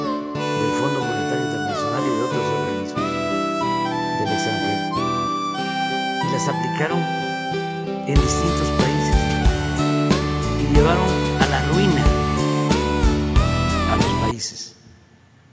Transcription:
Already playing: harmonica D5
0.04 steel-string acoustic guitar A3 D4 F#4
0.35 steel-string acoustic guitar D3 A3 D4 F#4, harmonica B4
0.68 steel-string acoustic guitar A3 D4 F#4
1.02 steel-string acoustic guitar D3 A3 D4 F#4, harmonica F#5
1.66 steel-string acoustic guitar D3 A3 D4 F#4, harmonica D5
1.99 steel-string acoustic guitar A3 D4 F#4, harmonica C5
2.31 steel-string acoustic guitar D3 A3 D4 F#4, harmonica B4
2.66 steel-string acoustic guitar A3 D4 F#4
2.95 steel-string acoustic guitar E2 B2 E3 G3 D4 E4, harmonica E5
3.29 steel-string acoustic guitar E3 G3 D4 E4
3.61 steel-string acoustic guitar E2 B2 E3 G3 D4 E4, harmonica B5
3.87 harmonica G5
3.93 harmonica A5
4.25 steel-string acoustic guitar E3 G3, harmonica G5
4.29 steel-string acoustic guitar D4 E4
4.60 steel-string acoustic guitar E3 G3 D4 E4
4.93 steel-string acoustic guitar E2 B2 E3 G3 D4 E4, harmonica D6
5.26 steel-string acoustic guitar E3 G3 D4 E4
5.56 steel-string acoustic guitar E3 G3 C4 G4, harmonica G5
5.90 steel-string acoustic guitar G3 C4 G4
6.22 steel-string acoustic guitar E3 G3 C4 G4, harmonica B5
6.53 harmonica A5
6.80 harmonica F#5
6.88 steel-string acoustic guitar E3 G3 C4 G4, harmonica G5
7.20 steel-string acoustic guitar G3 C4 G4
7.51 steel-string acoustic guitar E3 G3 C4 G4
7.84 steel-string acoustic guitar G3 C4 G4
8.15 picked electric bass D2, steel-string acoustic guitar D3 A3 D4 F#4, string section F#3 A3 D4 A4, upright piano F#4 A4 D5, harmonica D5, kick, crash, shaker
8.47 picked electric bass D2, steel-string acoustic guitar F#4, ride, shaker
8.52 steel-string acoustic guitar A3 D4
8.64 shaker
8.79 picked electric bass D2, steel-string acoustic guitar D3 A3 D4, upright piano F#4 A4 B4, harmonica A5, snare, ride, shaker
9.12 picked electric bass D2, harmonica G5, kick, ride, shaker
9.29 snare, shaker
9.43 picked electric bass D2, steel-string acoustic guitar D3 A3 D4, upright piano F#4 A4 D5, harmonica F#5, kick, ride, shaker
9.48 steel-string acoustic guitar F#4
9.76 picked electric bass D3, steel-string acoustic guitar A3 D4 F#4, harmonica E5, ride, shaker
10.09 picked electric bass D2, steel-string acoustic guitar D3 A3 D4 F#4, upright piano F#4 A4 D5, harmonica D5, snare, ride, shaker
10.42 picked electric bass A1, steel-string acoustic guitar A3 D4 F#4, ride, shaker
10.59 snare
10.74 picked electric bass D2, steel-string acoustic guitar D3 A3 D4 F#4, string section A3 D4 F#4 A4, upright piano F#4 A4 D5, harmonica B4, kick, ride, shaker
11.07 picked electric bass D2, steel-string acoustic guitar A3 D4 F#4, ride, shaker
11.25 snare, shaker
11.37 picked electric bass D2, steel-string acoustic guitar D3, upright piano F#4 A4, harmonica F#5, snare, ride, shaker
11.41 steel-string acoustic guitar A3 D4 F#4, upright piano D5
11.73 picked electric bass D2, ride, shaker
11.90 snare, shaker
12.03 picked electric bass D2, steel-string acoustic guitar D3 A3 D4 F#4, upright piano F#4 A4 D5, harmonica D5, kick, ride, shaker
12.37 picked electric bass D3, steel-string acoustic guitar D4 F#4, harmonica C5, ride, shaker
12.41 steel-string acoustic guitar A3
12.69 picked electric bass D2, steel-string acoustic guitar D3 A3 D4, harmonica B4, snare, ride, shaker
12.73 steel-string acoustic guitar F#4, upright piano F#4 A4 D5
13.03 picked electric bass D2, steel-string acoustic guitar A3 D4 F#4, kick, ride, shaker
13.35 picked electric bass E1, steel-string acoustic guitar E2 B2 E3 G3, string section D4 E4 G4 B4, upright piano E4 D5, harmonica E5, kick, ride, shaker
13.39 steel-string acoustic guitar D4 E4, upright piano G4
13.68 picked electric bass E1, steel-string acoustic guitar G3 D4 E4, ride, shaker
13.73 steel-string acoustic guitar E3
13.82 harmonica D5, shaker
13.98 picked electric bass E1, steel-string acoustic guitar E2 B2, upright piano E4 G4, harmonica B5, snare, ride, shaker
14.02 steel-string acoustic guitar E3 G3 D4 E4, upright piano D5

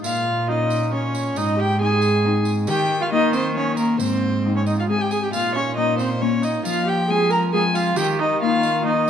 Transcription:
0.04 harp A#2, cello A#2, viola F4, violin F5, tambourine
0.48 harp C#4 F4, viola D#4, violin D#5
0.70 tambourine
0.93 viola C#4, harp C#4 F4, violin C#5
1.15 tambourine
1.36 harp G#2, cello G#2, viola D#4, violin D#5, tambourine
1.58 viola G4, violin G5
1.80 harp C4 D#4, viola G#4, violin G#5
2.02 tambourine
2.25 harp C4 D#4
2.45 tambourine
2.67 harp D#3, cello D#3, viola G4, violin G5, tambourine
3.01 viola F4, violin F5
3.12 harp A#3 D#4, viola D#4, violin D#5
3.33 viola C4, violin C5, tambourine
3.56 harp A#3 D#4, viola C#4, violin C#5
3.77 viola A#3, violin A#4, tambourine
4.00 harp G#2, cello G#2, viola C4, violin C5, tambourine
4.45 harp G#3 C4 D#4
4.56 viola C#4, violin C#5
4.67 viola D#4, violin D#5, tambourine
4.79 viola F4, violin F5
4.89 harp G#3 C4 D#4, viola G#4, violin G#5
5.00 viola G4, violin G5
5.11 viola G#4, violin G#5, tambourine
5.23 viola G4, violin G5
5.33 cello A#2, harp A#2, viola F4, violin F5, tambourine
5.55 viola C#4, violin C#5
5.76 harp A#3 C#4, viola D#4, violin D#5
5.99 viola C4, violin C5, tambourine
6.21 harp A#3 C#4, viola C#4, violin C#5
6.42 viola D#4, violin D#5, tambourine
6.65 cello F3, harp F3, viola F4, violin F5, tambourine
6.87 viola G4, violin G5
7.09 harp G#3 C4 F4, viola G#4, violin G#5
7.30 viola A#4, violin A#5, tambourine
7.53 harp G#3 C4 F4, viola G#4, violin G#5
7.74 viola F4, violin F5, tambourine
7.96 harp D#3, cello D#3, viola G4, violin G5, tambourine
8.19 viola D#4, violin D#5
8.41 harp A#3 D#4, viola F4, violin F5
8.63 tambourine
8.85 harp A#3 D#4, viola D#4, violin D#5

